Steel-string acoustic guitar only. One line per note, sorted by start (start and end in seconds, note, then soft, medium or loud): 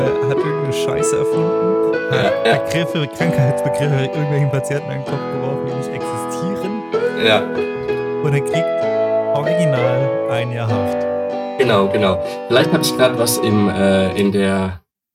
0.07 0.38 E3 medium
0.07 0.38 G#3 medium
0.07 0.38 B3 medium
0.07 0.38 E4 medium
0.39 1.02 E2 soft
0.39 1.02 B2 medium
0.39 1.02 E3 medium
0.39 1.01 G#3 medium
0.39 1.01 B3 medium
0.39 1.00 E4 medium
1.01 1.31 E3 soft
1.01 1.33 B3 soft
1.01 1.32 E4 soft
1.31 1.94 A2 medium
1.31 1.92 E3 medium
1.31 1.94 A3 medium
1.31 1.94 C#4 medium
1.31 1.95 E4 medium
1.94 2.25 E3 medium
1.94 2.25 A3 medium
1.94 2.25 C#4 medium
1.94 2.24 E4 medium
2.25 2.89 A2 soft
2.25 2.89 E3 medium
2.25 2.88 A3 medium
2.25 2.88 C#4 medium
2.25 2.87 E4 medium
2.89 3.20 A3 soft
2.89 3.20 C#4 soft
2.89 3.20 E4 soft
3.19 3.81 G2 medium
3.19 3.82 D3 medium
3.19 3.79 G3 medium
3.19 3.82 B3 medium
3.19 3.81 D4 medium
3.19 3.82 G4 medium
3.80 4.12 G3 medium
3.80 4.13 B3 medium
3.80 4.12 D4 medium
3.80 4.11 G4 medium
4.13 4.76 G2 medium
4.13 4.76 D3 medium
4.13 4.76 G3 medium
4.13 4.77 B3 medium
4.13 4.75 D4 medium
4.13 4.74 G4 medium
4.75 5.07 G3 soft
4.75 5.07 B3 medium
4.75 5.07 D4 medium
4.75 5.07 G4 medium
5.06 5.69 E2 medium
5.06 5.69 B2 medium
5.06 5.68 E3 medium
5.06 5.69 G#3 medium
5.06 5.70 B3 medium
5.06 5.71 G#4 medium
5.68 6.00 E3 medium
5.68 6.00 G#3 medium
5.68 6.00 B3 medium
5.68 5.99 G#4 medium
6.01 6.64 E2 medium
6.01 6.64 B2 medium
6.01 6.64 E3 medium
6.01 6.63 G#3 medium
6.01 6.61 B3 medium
6.01 6.60 G#4 medium
6.61 6.93 E3 soft
6.61 6.93 G#3 soft
6.61 6.94 B3 soft
6.61 6.93 G#4 medium
6.93 7.56 E2 medium
6.93 7.57 B2 medium
6.93 7.55 E3 medium
6.93 7.55 G#3 medium
6.93 7.56 B3 medium
6.93 7.57 G#4 medium
7.55 7.87 E3 medium
7.55 7.88 G#3 medium
7.55 7.87 B3 medium
7.55 7.87 G#4 medium
7.88 8.52 E2 soft
7.88 8.51 B2 medium
7.88 8.51 E3 soft
7.88 8.50 G#3 medium
7.88 8.50 B3 medium
7.88 8.48 G#4 medium
8.49 8.80 E3 soft
8.49 8.82 G#3 soft
8.49 8.82 B3 soft
8.49 8.81 G#4 medium
8.81 9.44 A2 medium
8.81 9.42 E3 medium
8.81 9.42 A3 medium
8.81 9.43 C#4 medium
8.81 9.45 A4 medium
9.43 9.75 E3 medium
9.43 9.75 A3 medium
9.43 9.74 C#4 medium
9.43 9.74 A4 medium
9.75 10.39 A2 soft
9.75 10.38 E3 medium
9.75 10.38 A3 medium
9.75 10.37 C#4 medium
9.75 10.35 A4 medium
10.37 10.69 A3 soft
10.37 10.69 C#4 soft
10.37 10.68 A4 medium
10.68 11.31 G2 medium
10.68 11.31 D3 medium
10.68 11.29 G3 medium
10.68 11.31 B3 medium
10.68 11.31 D4 medium
10.68 11.32 G4 medium
11.30 11.62 G3 medium
11.30 11.62 B3 medium
11.30 11.61 D4 medium
11.30 11.61 G4 medium
11.62 12.26 G2 medium
11.62 12.25 D3 medium
11.62 12.25 G3 medium
11.62 12.26 B3 medium
11.62 12.25 D4 medium
11.62 12.24 G4 medium
12.25 12.55 G3 soft
12.25 12.55 B3 soft
12.25 12.56 D4 medium
12.25 12.56 G4 medium
12.55 13.18 B2 medium
12.55 13.16 F#3 medium
12.55 13.17 B3 medium
12.55 13.18 D#4 medium
12.55 13.18 F#4 medium
13.17 13.49 F#3 medium
13.17 13.49 B3 medium
13.17 13.49 D#4 medium
13.17 13.48 F#4 medium
13.49 14.13 B2 medium
13.49 14.13 F#3 medium
13.49 14.12 B3 medium
13.49 14.12 D#4 medium
13.49 14.10 F#4 medium
14.11 14.34 B3 soft
14.11 14.34 D#4 soft
14.11 14.34 F#4 medium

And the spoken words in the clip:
äh, hat irgend 'ne Scheiße erfunden, hat Ja. Begriffe Krankheitsbegriffe irgendwelchen Patienten an 'n Kopf geworfen, die nicht existieren Ja. und er kriegt original 1 Jahr Haft. Genau, genau. Vielleicht habe ich grad was im äh, in der